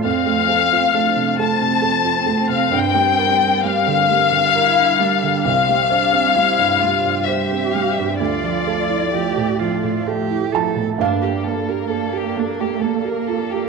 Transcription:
<<
  \new Staff \with { instrumentName = "Violin section" } { \time 3/4 \key g \dorian \tempo 4 = 66 f''4. a''4~ a''16 f''16 | g''4 f''2 | f''2 e''8 f''16 e''16 | d''2 r4 |
d'16 g'16 a'16 bes'16 a'16 g'16 d'16 g'16 a'16 bes'16 a'16 g'16 | }
  \new Staff \with { instrumentName = "Analog synth pad" } { \time 3/4 \key g \dorian << { c''2. | bes'2. | c''2. | e''2. |
d''2. | } \\ { <f a>2. | <g g'>2.~ | <g g'>2. | <f a>2. |
<bes a'>2. | } >> }
  \new Staff \with { instrumentName = "Cello" } { \time 3/4 \key g \dorian c'4 d'8 c'4.~ | c'2 e'8 d'8 | c'8 d'8 e'8 f'8 g'4 | f'4 g'8 f'8 g'8 a'8 |
bes2. | }
  \new Staff \with { instrumentName = "Felt piano" } { \time 3/4 \key g \dorian r2. | r2. | r2. | r2 r8 a''8 |
f''2. | }
  \new Staff \with { instrumentName = "Felt piano" } { \time 3/4 \key g \dorian f,16 a16 a'16 f'16 a16 c16 a16 c16 a'16 f'16 a16 c16 | g,16 g16 bes'16 d'16 g16 d16 g16 d16 bes'16 d'16 g16 d16 | c,16 g16 c''16 c'16 g16 g,16 g16 g,16 c''16 c'16 g16 g,16 | d,16 f16 a'16 e'16 f16 a,16 f16 a,16 a'16 e'16 f16 a,16 |
g,16 g'16 bes16 g'16 a'16 g'16 bes16 g'16 bes16 g'16 f'16 g'16 | }
>>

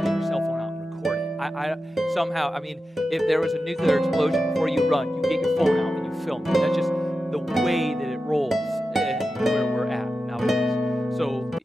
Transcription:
\new Staff \with { instrumentName = "Nylon-string guitar" } { \time 4/4 \key e \minor \tempo 4 = 63 << { e''4 d''4 c''4 b'16 a'16 b'8 | c''16 e''16 d''16 c''16 b'8 c''16 b'16 a'4 c''4 | fis''4 e''8 fis''16 e''16 dis''4 dis''4 | } \\ { <e g e'>1 | <e fis c'>2 <e fis c'>4 <e fis c'>4 | <dis a b>2 <b, a b>4 <b, a b>4 | } >> }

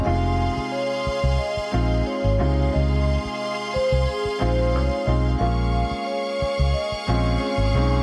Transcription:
<<
  \new Staff \with { instrumentName = "Violin section" } { \time 4/4 \key des \major \tempo 4 = 90 <aes' f'' c'''>2.~ <aes' f'' c'''>8 <aes' f'' c'''>8~ | <aes' f'' c'''>1 | <aes' f'' des'''>1 | }
  \new Staff \with { instrumentName = "Vibraphone" } { \time 4/4 \key des \major f''4 des''4 ees''4 des''4 | ees''4. c''8 aes'8 c''8 des''8 ees''8 | f''4 des''4 ees''4 des''4 | }
  \new Staff \with { instrumentName = "Grand piano" } { \time 4/4 \key des \major <c aes ees' f'>4. r4 <aes c' ees' f'>4 <c aes ees' f'>8~ | <c aes ees' f'>4 r4. <aes c' ees' f'>4 <aes c' ees' f'>8 | <aes bes des' f'>4. r4 <aes c' des' f'>4 <aes c' des' ees'>8 | }
  \new Staff \with { instrumentName = "Fingered electric bass" } { \clef bass \time 4/4 \key des \major f,,8. r4 c,16 r8 bes,,8 r16 aes,,16 des,8 | des,8. r4 c,16 r8 bes,,8 c,16 r16 ces,8 | bes,,8. r4 des,16 r8 bes,,8 r16 aes,,16 ces,8 | }
>>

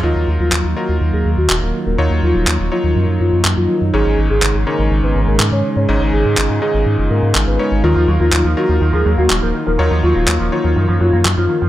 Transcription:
<<
  \new Staff \with { instrumentName = "Soft synth lead" } { \time 4/4 \key ees \minor \tempo 4 = 123 f'8 r16 f'8 r16 ges'8 r16 aes'16 r16 ges'16 r16 bes'16 r16 bes'16~ | bes'16 r16 f'8. r16 f'8. r16 f'8 r16 f'8 r16 | aes'8 r16 aes'8 r16 bes'8 r16 ces''16 r16 bes'16 r16 des''16 r16 des''16~ | des''16 r16 aes'8. r16 aes'8. r16 bes'8 r16 ces''8 r16 |
f'8 r16 f'8 r16 ges'8 r16 aes'16 r16 ges'16 r16 bes'16 r16 bes'16~ | bes'16 r16 f'8. r16 f'8. r16 f'8 r16 f'8 r16 | }
  \new Staff \with { instrumentName = "Electric grand piano" } { \time 4/4 \key ees \minor <ges ees' f' bes'>4. <ges ees' f' bes'>2~ <ges ees' f' bes'>8 | <ges ees' f' des''>4. <ges ees' f' des''>2~ <ges ees' f' des''>8 | <aes, aes des' ees' des''>4. <aes, aes des' ees' des''>2~ <aes, aes des' ees' des''>8 | <aes, aes des' ees' ees''>4. <aes, aes des' ees' ees''>2 <aes des' ees' des''>8 |
<ges ees' f' bes'>4. <ges ees' f' bes'>2~ <ges ees' f' bes'>8 | <ges ees' f' des''>4. <ges ees' f' des''>2~ <ges ees' f' des''>8 | }
  \new Staff \with { instrumentName = "Analog synth pad" } { \time 4/4 \key ees \minor << { <ees ges bes>1~ | <ees ges bes>1 | <des aes aes'>1~ | <des aes aes'>1 |
bes1~ | bes1 | } \\ { f'1 | ees'1~ | ees'1 | f'1~ |
f'1~ | f'1 | } >> }
  \new Staff \with { instrumentName = "Clean electric guitar" } { \clef bass \time 4/4 \key ees \minor r1 | r1 | r1 | r1 |
ees16 f16 ges16 bes16 ges16 f16 ees16 f16 ees16 f16 ges16 bes16 ges16 f16 ees16 f16 | ees16 f16 ges16 bes16 ges16 f16 ees16 f16 ees16 f16 ges16 bes16 ges16 f16 ees16 f16 | }
  \new Staff \with { instrumentName = "Analog synth bass" } { \clef bass \time 4/4 \key ees \minor ees,16 ees,16 ees,16 ees,16 ees,16 ees,16 r16 ees,16 ees,16 ees,16 ees,16 ees,16 ees,,16 ees,,16 r16 ees,,16 | ees,16 ees,16 ees,16 ees,,16 ees,16 ees,,16 r16 ees,16 ges,16 ges,16 ges,16 ges,16 ges,16 ges,16 r16 ges,16 | aes,,16 aes,,16 aes,,16 aes,,16 aes,,16 aes,,16 r16 aes,,16 aes,,16 aes,,16 aes,,16 aes,,16 aes,16 aes,16 r16 aes,16 | aes,,16 aes,,16 aes,,16 aes,16 aes,,16 aes,16 r16 aes,,16 aes,16 ges,,16 aes,16 aes,16 aes,,16 aes,,16 r16 aes,,16 |
ees,16 ees,16 ees,16 ees,16 ees,16 ees,16 r16 ees,16 ees,16 ees,16 ees,16 ees,16 ees,,16 ees,,16 r16 ees,,16 | ees,16 ees,16 ees,16 ees,,16 ees,16 ees,,16 r16 ees,16 ges,16 ges,16 ges,16 ges,16 ges,16 ges,16 r16 ges,16 | }
  \new DrumStaff \with { instrumentName = "Drums" } \drummode { \time 4/4 r4 hc4 r4 hc4 | r4 hc4 r4 hc4 | r4 hc4 r4 hc4 | r4 hc4 r4 hc4 |
r4 hc4 r4 hc4 | r4 hc4 r4 hc4 | }
>>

